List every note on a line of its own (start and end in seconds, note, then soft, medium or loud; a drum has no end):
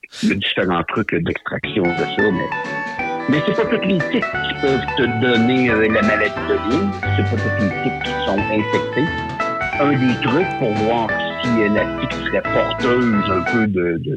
0.29 closed hi-hat medium
0.62 closed hi-hat soft
0.96 closed hi-hat medium
1.30 closed hi-hat medium
1.63 1.85 D3 medium
1.63 1.85 F#3 soft
1.63 1.85 A3 medium
1.63 1.85 C#4 medium
1.63 1.85 F#4 medium
1.63 brush sweep soft
1.63 kick soft
1.85 2.17 A4 medium
1.85 2.20 F#5 medium
1.97 2.09 D3 medium
1.97 2.09 F#3 medium
1.97 2.09 A3 medium
1.97 2.09 C#4 medium
1.97 2.09 F#4 medium
1.97 snare medium
1.97 hi-hat pedal medium
2.19 2.31 B4 medium
2.19 2.30 A5 medium
2.30 2.53 D3 soft
2.30 2.53 F#3 medium
2.30 2.53 A3 medium
2.30 2.53 C#4 medium
2.30 2.53 F#4 medium
2.30 2.51 C#5 medium
2.30 2.52 B5 medium
2.30 brush sweep soft
2.30 kick soft
2.52 2.64 B4 medium
2.52 2.64 A5 loud
2.64 2.76 D3 medium
2.64 2.77 F#3 medium
2.64 2.77 A3 medium
2.64 2.77 C#4 medium
2.64 2.77 F#4 medium
2.64 2.96 C#5 medium
2.64 3.00 A5 medium
2.64 snare medium
2.64 hi-hat pedal medium
2.86 snare soft
2.98 3.20 E3 medium
2.98 3.20 B3 medium
2.98 3.21 D4 medium
2.98 3.21 G4 medium
2.98 3.18 B4 medium
2.98 3.21 G5 medium
2.98 brush sweep soft
2.98 kick soft
3.19 3.96 E4 medium
3.19 3.99 D5 medium
3.32 3.44 E3 medium
3.32 3.44 B3 medium
3.32 3.44 D4 medium
3.32 3.44 G4 medium
3.32 snare soft
3.32 hi-hat pedal medium
3.54 snare soft
3.66 3.88 E3 soft
3.66 3.88 B3 medium
3.66 3.88 D4 soft
3.66 3.88 G4 medium
3.66 brush sweep soft
3.66 kick soft
3.99 4.11 E3 medium
3.99 4.11 B3 medium
3.99 4.11 D4 medium
3.99 4.19 E4 medium
3.99 4.11 G4 medium
3.99 4.06 D5 medium
3.99 snare soft
3.99 hi-hat pedal medium
4.21 4.34 F#4 medium
4.21 4.34 E5 medium
4.21 snare soft
4.33 4.87 D2 medium
4.33 4.55 D3 medium
4.33 4.55 F#3 medium
4.33 4.55 A3 medium
4.33 4.55 C#4 medium
4.33 4.55 F#4 medium
4.33 4.53 A4 medium
4.33 4.54 F#5 medium
4.33 brush sweep soft
4.33 kick soft
4.53 4.86 A4 medium
4.53 4.90 F#5 medium
4.67 4.79 D3 medium
4.67 4.79 F#3 medium
4.67 4.79 A3 medium
4.67 4.79 C#4 medium
4.67 4.79 F#4 medium
4.67 snare medium
4.67 hi-hat pedal medium
4.87 5.01 B4 medium
4.87 5.01 A5 loud
4.99 5.55 A1 medium
4.99 5.22 D3 medium
4.99 5.22 F#3 medium
4.99 5.22 A3 medium
4.99 5.23 C#4 medium
4.99 5.23 F#4 medium
4.99 5.19 A4 medium
4.99 5.21 F#5 medium
4.99 brush sweep soft
4.99 kick soft
5.20 5.64 A4 medium
5.20 5.70 F#5 medium
5.34 5.46 D3 medium
5.34 5.46 F#3 medium
5.34 5.46 A3 medium
5.34 5.46 C#4 medium
5.34 5.46 F#4 medium
5.34 snare medium
5.34 hi-hat pedal medium
5.56 snare soft
5.68 6.23 E2 medium
5.68 5.90 E3 medium
5.68 5.90 B3 medium
5.68 5.90 D4 medium
5.68 5.77 E4 medium
5.68 5.90 G4 medium
5.68 5.74 D5 medium
5.68 brush sweep soft
5.68 kick soft
5.89 6.87 G4 medium
5.89 6.87 E5 loud
6.02 6.14 E3 medium
6.02 6.14 B3 medium
6.02 6.14 D4 medium
6.02 6.14 G4 medium
6.02 snare medium
6.02 hi-hat pedal medium
6.24 snare soft
6.36 6.65 E2 medium
6.36 6.58 E3 medium
6.36 6.58 B3 medium
6.36 6.58 D4 medium
6.36 6.58 G4 medium
6.36 6.56 B4 medium
6.36 6.57 D5 medium
6.36 brush sweep soft
6.36 kick soft
6.57 6.69 G4 medium
6.57 6.70 B4 medium
6.70 6.99 F#2 medium
6.70 6.81 E3 medium
6.70 6.82 B3 medium
6.70 6.82 D4 medium
6.70 6.97 G4 loud
6.70 6.82 G4 medium
6.70 snare medium
6.70 hi-hat pedal medium
6.92 snare soft
7.02 7.58 G2 medium
7.02 7.25 D3 medium
7.02 7.25 F#3 medium
7.02 7.25 B3 medium
7.02 7.26 D4 medium
7.02 7.35 G4 medium
7.02 7.26 G4 medium
7.02 7.38 F#5 loud
7.02 brush sweep soft
7.02 kick soft
7.25 snare soft
7.36 7.49 D3 medium
7.36 7.49 F#3 medium
7.36 7.49 B3 medium
7.36 7.49 D4 medium
7.36 7.68 F#4 medium
7.36 7.50 G4 medium
7.36 7.72 D5 medium
7.36 snare medium
7.36 hi-hat pedal medium
7.59 snare soft
7.70 8.26 D2 medium
7.70 7.92 D3 medium
7.70 7.93 F#3 medium
7.70 7.93 B3 medium
7.70 7.93 D4 medium
7.70 7.98 G4 medium
7.70 7.93 G4 medium
7.70 8.00 F#5 medium
7.70 brush sweep soft
7.70 kick soft
8.01 8.16 D3 medium
8.01 8.16 F#3 medium
8.01 8.04 A4 medium
8.01 8.06 F#5 medium
8.01 8.40 G5 medium
8.05 8.16 B3 medium
8.05 8.17 D4 medium
8.05 8.17 G4 medium
8.05 8.37 B4 medium
8.05 snare medium
8.05 hi-hat pedal medium
8.26 snare soft
8.38 8.93 A2 medium
8.38 8.60 B2 medium
8.38 8.60 E3 medium
8.38 8.60 A3 medium
8.38 8.61 C#4 medium
8.38 8.57 A4 medium
8.38 8.61 A4 medium
8.38 8.59 A5 medium
8.38 brush sweep soft
8.38 kick soft
8.58 8.90 B4 medium
8.58 8.92 B5 loud
8.72 8.84 B2 medium
8.72 8.84 E3 medium
8.72 8.84 A3 medium
8.72 8.84 C#4 medium
8.72 8.85 A4 medium
8.72 snare medium
8.72 hi-hat pedal medium
8.92 9.36 A4 medium
8.92 9.41 A5 loud
9.06 9.61 E2 medium
9.06 9.28 B2 medium
9.06 9.28 E3 medium
9.06 9.28 A3 medium
9.06 9.28 C#4 medium
9.06 9.28 A4 medium
9.06 mid tom soft
9.18 mid tom medium
9.29 mid tom medium
9.38 9.52 B2 medium
9.38 9.52 E3 medium
9.38 9.52 A3 medium
9.38 9.52 C#4 medium
9.38 9.58 E4 medium
9.38 9.52 A4 medium
9.38 9.62 E5 medium
9.38 snare medium
9.38 hi-hat pedal medium
9.59 9.74 F#4 medium
9.59 9.72 F#5 medium
9.59 kick medium
9.59 crash medium
9.72 10.01 A2 medium
9.72 9.95 D3 medium
9.72 9.96 G3 medium
9.72 9.95 D4 medium
9.72 9.96 E4 medium
9.72 9.93 A4 medium
9.72 9.96 A4 medium
9.72 9.93 G5 loud
9.72 brush sweep soft
9.72 kick soft
9.94 10.26 A4 medium
9.94 10.27 G5 medium
10.08 10.37 B1 medium
10.08 10.19 D3 medium
10.08 10.20 G3 medium
10.08 10.20 D4 medium
10.08 10.20 E4 medium
10.08 10.20 A4 medium
10.08 snare medium
10.08 hi-hat pedal soft
10.28 10.40 B4 medium
10.28 10.40 A5 medium
10.28 snare soft
10.40 10.71 C#2 medium
10.40 10.63 D3 medium
10.40 10.63 G3 medium
10.40 10.63 D4 medium
10.40 10.63 E4 medium
10.40 10.61 A4 medium
10.40 10.63 A4 medium
10.40 10.60 G5 loud
10.40 brush sweep medium
10.40 kick soft
10.62 11.06 A4 medium
10.62 11.10 G5 loud
10.75 11.05 D2 medium
10.75 10.87 D3 medium
10.75 10.87 G3 medium
10.75 10.87 D4 medium
10.75 10.87 E4 medium
10.75 10.88 A4 medium
10.75 snare medium
10.75 hi-hat pedal medium
10.97 snare soft
11.09 11.64 E2 medium
11.09 11.31 E3 medium
11.09 11.31 G#3 medium
11.09 11.31 B3 medium
11.09 11.31 E4 medium
11.09 11.30 G#4 medium
11.09 11.31 G#4 medium
11.09 11.31 D5 medium
11.09 brush sweep soft
11.09 kick soft
11.29 12.31 E4 medium
11.29 12.32 E5 loud
11.43 11.55 E3 medium
11.43 11.55 G#3 medium
11.43 11.55 B3 medium
11.43 11.55 E4 medium
11.43 11.55 G#4 medium
11.43 snare medium
11.43 hi-hat pedal medium
11.77 12.31 B1 medium
11.77 11.98 E3 medium
11.77 11.99 G#3 medium
11.77 11.99 B3 medium
11.77 11.99 E4 medium
11.77 11.99 G#4 medium
11.77 11.97 B4 medium
11.77 brush sweep soft
11.77 kick soft
11.98 12.10 D5 medium
12.11 12.22 E3 medium
12.11 12.23 G#3 medium
12.11 12.23 B3 medium
12.11 12.23 E4 medium
12.11 12.23 G#4 medium
12.11 12.38 B4 medium
12.11 snare medium
12.11 hi-hat pedal medium
12.44 12.99 A1 loud
12.44 12.67 B2 medium
12.44 12.67 E3 medium
12.44 12.67 A3 medium
12.44 12.67 C#4 medium
12.44 12.76 E4 medium
12.44 12.67 A4 medium
12.44 12.80 E5 medium
12.44 brush sweep soft
12.44 kick soft
12.77 12.90 B2 medium
12.77 12.90 E3 medium
12.77 12.90 A3 medium
12.77 13.09 B3 medium
12.77 12.90 C#4 medium
12.77 12.91 A4 medium
12.77 13.14 B4 medium
12.77 snare medium
12.77 hi-hat pedal medium
13.01 snare soft
13.12 13.67 E1 medium
13.12 13.34 B2 medium
13.12 13.34 E3 medium
13.12 13.34 A3 medium
13.12 13.34 C#4 medium
13.12 13.44 E4 medium
13.12 13.34 A4 medium
13.12 13.46 E5 medium
13.12 brush sweep medium
13.12 kick soft
13.46 13.58 B2 medium
13.46 13.58 E3 medium
13.46 13.58 A3 medium
13.46 13.58 C#4 medium
13.46 13.66 A4 medium
13.46 13.58 A4 medium
13.46 13.67 F#5 medium
13.46 snare medium
13.46 hi-hat pedal medium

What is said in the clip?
Il y a différents trucs d'extraction de ça, mais mais c'est pas toutes les tiques qui peuvent te donner euh, la maladie de Lyme. C'est pas toutes les tiques qui sont infectées. Un des trucs pour voir si euh, la tique serait porteuse un peu de, de-